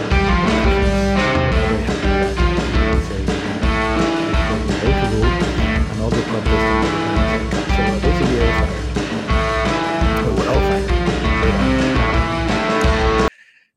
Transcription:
0.11 overdriven electric guitar G3 G4, kick, open hi-hat
0.28 overdriven electric guitar F3 F4, kick
0.46 overdriven electric guitar A2 A3, snare, open hi-hat
0.64 overdriven electric guitar G3 G4, kick
0.82 kick, open hi-hat
1.16 overdriven electric guitar C3 C4, snare
1.35 floor tom
1.51 overdriven electric guitar A2 A3, kick, open hi-hat
1.62 snare
1.69 overdriven electric guitar A2, open hi-hat
1.87 snare, open hi-hat
2.03 overdriven electric guitar G3 G4, kick, open hi-hat
2.21 muted overdriven electric guitar stroke, open hi-hat
2.38 overdriven electric guitar F3 F4, kick, open hi-hat
2.57 overdriven electric guitar A2, snare, open hi-hat
2.73 overdriven electric guitar A2 A3, kick, open hi-hat
2.93 kick, open hi-hat
3.03 snare
3.10 open hi-hat
3.27 snare, open hi-hat
3.45 overdriven electric guitar A2, open hi-hat
3.62 overdriven electric guitar A2 A3, kick, open hi-hat
3.81 open hi-hat
3.97 overdriven electric guitar E3 E4, snare, open hi-hat
4.16 open hi-hat
4.33 overdriven electric guitar A2 A3, kick, open hi-hat
4.44 snare
4.51 overdriven electric guitar A2, open hi-hat
4.68 snare, open hi-hat
4.86 overdriven electric guitar G3 G4, kick, open hi-hat
5.04 muted overdriven electric guitar stroke, open hi-hat
5.22 overdriven electric guitar F3 F4, kick, open hi-hat
5.40 overdriven electric guitar A2, snare, open hi-hat
5.58 overdriven electric guitar A2 A3, kick, open hi-hat
5.76 kick, open hi-hat
5.93 open hi-hat
6.11 snare, open hi-hat
6.28 overdriven electric guitar A2, open hi-hat
6.46 overdriven electric guitar A2 A3, kick, open hi-hat
6.63 open hi-hat
6.82 overdriven electric guitar E3 E4, snare, open hi-hat
7.00 open hi-hat
7.16 overdriven electric guitar A2 A3, kick, open hi-hat
7.26 snare
7.33 overdriven electric guitar A2, open hi-hat
7.51 snare, open hi-hat
7.70 overdriven electric guitar G3 G4, kick, open hi-hat
7.87 muted overdriven electric guitar stroke, open hi-hat
8.03 overdriven electric guitar F3 F4, kick, open hi-hat
8.22 overdriven electric guitar A2, snare, open hi-hat
8.41 overdriven electric guitar A2 A3, kick, open hi-hat
8.58 kick, open hi-hat
8.68 snare
8.76 open hi-hat
8.95 snare, open hi-hat
9.11 overdriven electric guitar A2, open hi-hat
9.29 overdriven electric guitar A2 A3, kick, open hi-hat
9.49 open hi-hat
9.65 overdriven electric guitar E3 E4, snare, open hi-hat
9.84 open hi-hat
10.01 overdriven electric guitar A2 A3, kick, open hi-hat
10.19 overdriven electric guitar A2, open hi-hat
10.36 snare, open hi-hat
10.53 overdriven electric guitar G3 G4, kick, open hi-hat
10.71 muted overdriven electric guitar stroke, open hi-hat
10.89 overdriven electric guitar F3 F4, kick, open hi-hat
11.06 overdriven electric guitar A2, snare, open hi-hat
11.24 overdriven electric guitar A2 A3, kick, open hi-hat
11.36 snare
11.43 overdriven electric guitar G2 G3, kick, open hi-hat
11.59 overdriven electric guitar C3 C4, open hi-hat
11.79 snare, open hi-hat
11.95 overdriven electric guitar A2 A3, kick, open hi-hat
12.13 overdriven electric guitar E3 E4, kick, open hi-hat
12.32 open hi-hat
12.47 overdriven electric guitar A2 A3, snare, open hi-hat
12.68 snare
12.84 overdriven electric guitar A2 A3, kick, crash
13.01 kick, crash
13.18 snare, crash

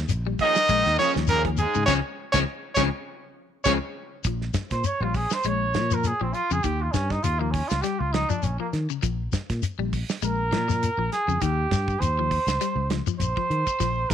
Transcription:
0.09 fingered electric bass A#1, muted clean electric guitar stroke, closed hi-hat, shekere
0.26 clean electric guitar G3, muted clean electric guitar stroke
0.39 clean electric guitar F3 A#3 C#4 G#4, trumpet D#5, kick, open hi-hat, shekere
0.44 baritone saxophone D#3, trumpet D#4
0.55 muted clean electric guitar stroke, snare, closed hi-hat, shekere
0.69 fingered electric bass A#1, clean electric guitar G#3, kick, snare, closed hi-hat, shekere
0.86 fingered electric bass D#2, muted clean electric guitar stroke, snare, closed hi-hat
0.98 baritone saxophone C#3, clean electric guitar F3 A#3 C#4 G#4, trumpet C#5, snare, closed hi-hat, shekere
1.02 trumpet C#4
1.15 fingered electric bass D#2, clean electric guitar F3, muted clean electric guitar stroke, snare, shekere
1.27 clean electric guitar F3 A#3 C#4 G#4, trumpet A#4, closed hi-hat, shekere
1.31 baritone saxophone A#2, trumpet A#3
1.45 clean electric guitar F3, kick, closed hi-hat
1.57 baritone saxophone G#2, trumpet G#3 G#4, muted clean electric guitar stroke, closed hi-hat, shekere
1.74 fingered electric bass G#2, clean electric guitar C#3, muted clean electric guitar stroke, shekere
1.86 fingered electric bass C#2, baritone saxophone C#3, clean electric guitar C#3 F3 G#3 C4 C#4, trumpet C#4 C#5, kick, snare, shekere
2.32 fingered electric bass C#2, baritone saxophone C#3, clean electric guitar C#3 F3 G#3 C4 C#4, trumpet C#4 C#5, kick, snare, shekere
2.75 fingered electric bass C#2, baritone saxophone C#3, clean electric guitar C#3 F3 G#3, trumpet C#4 C#5, kick, snare, shekere
2.79 clean electric guitar C4 C#4
3.64 fingered electric bass C#2, clean electric guitar C#3 F3 G#3 C4 C#4, baritone saxophone C#3, trumpet C#4 C#5, kick, snare, shekere
4.24 fingered electric bass A#1, clean electric guitar F3, kick, closed hi-hat, shekere
4.42 snare
4.54 kick, snare, closed hi-hat, shekere
4.70 fingered electric bass A#2, trumpet C5, kick, snare, closed hi-hat, shekere
4.84 trumpet C#5, closed hi-hat, shekere
5.00 fingered electric bass A#1, clean electric guitar G3, trumpet F4
5.14 trumpet G#4, kick, open hi-hat, shekere
5.30 trumpet C5, snare, shekere
5.43 fingered electric bass A#1, clean electric guitar G#3, closed hi-hat, shekere
5.48 trumpet C#5
5.74 fingered electric bass A#2, clean electric guitar F3, snare, closed hi-hat, shekere
5.91 clean electric guitar F3, trumpet A#4, shekere
6.04 trumpet G#4, closed hi-hat, shekere
6.21 fingered electric bass A#1, clean electric guitar F3, trumpet C4
6.34 trumpet F4, closed hi-hat, shekere
6.51 fingered electric bass F2, clean electric guitar C#3, trumpet G#4, shekere
6.63 fingered electric bass D#2, clean electric guitar D#3, trumpet G4, kick, closed hi-hat, shekere
6.82 trumpet F4
6.92 fingered electric bass G2, trumpet C#4, kick, snare, closed hi-hat, shekere
7.10 trumpet D#4, kick, snare, shekere
7.23 fingered electric bass D#2, trumpet F4, closed hi-hat, shekere
7.39 clean electric guitar F3, trumpet A#3
7.51 trumpet C#4, kick, open hi-hat, shekere
7.68 fingered electric bass C#2, trumpet F4, snare, closed hi-hat, shekere
7.82 clean electric guitar G3, trumpet G4, snare, closed hi-hat, shekere
7.99 fingered electric bass C#2, trumpet F4
8.13 clean electric guitar F3, trumpet D#4, snare, closed hi-hat, shekere
8.29 clean electric guitar F3, trumpet D4, shekere
8.43 fingered electric bass A#1, trumpet C#4, closed hi-hat, shekere
8.60 clean electric guitar F3, trumpet A#3
8.73 fingered electric bass D#3, snare, closed hi-hat, shekere
8.90 clean electric guitar C#3, shekere
9.03 fingered electric bass A#1, clean electric guitar F3, kick, closed hi-hat, shekere
9.32 kick, snare, closed hi-hat, shekere
9.50 fingered electric bass A#2, kick, snare, closed hi-hat, shekere
9.63 closed hi-hat, shekere
9.79 fingered electric bass A#1, clean electric guitar G3
9.93 kick, open hi-hat, shekere
10.09 snare, shekere
10.22 fingered electric bass A#1, clean electric guitar G#3, trumpet A#4, closed hi-hat, shekere
10.52 fingered electric bass A#2, clean electric guitar F3, snare, closed hi-hat, shekere
10.68 clean electric guitar F3, snare, shekere
10.83 closed hi-hat, shekere
10.98 fingered electric bass A#1, clean electric guitar F3
11.12 trumpet G#4, snare, closed hi-hat, shekere
11.28 fingered electric bass F2, clean electric guitar C#3, shekere
11.41 fingered electric bass D#2, clean electric guitar D#3, trumpet G4, kick, snare, closed hi-hat, shekere
11.71 fingered electric bass G2, kick, snare, closed hi-hat, shekere
11.88 kick, shekere
12.00 fingered electric bass D#2, trumpet C5, closed hi-hat, shekere
12.19 clean electric guitar F3
12.31 kick, open hi-hat, shekere
12.47 fingered electric bass C#2, snare, closed hi-hat, shekere
12.61 clean electric guitar G3, snare, closed hi-hat, shekere
12.76 fingered electric bass C#2
12.90 clean electric guitar F3, snare, closed hi-hat, shekere
13.07 clean electric guitar F3, shekere
13.20 fingered electric bass A#1, trumpet C5, closed hi-hat, shekere
13.37 clean electric guitar F3, kick
13.50 fingered electric bass D#3, closed hi-hat, shekere
13.67 kick, shekere
13.80 fingered electric bass A#1, clean electric guitar F3, kick, snare, closed hi-hat, shekere
14.09 trumpet A#4, kick, snare, closed hi-hat

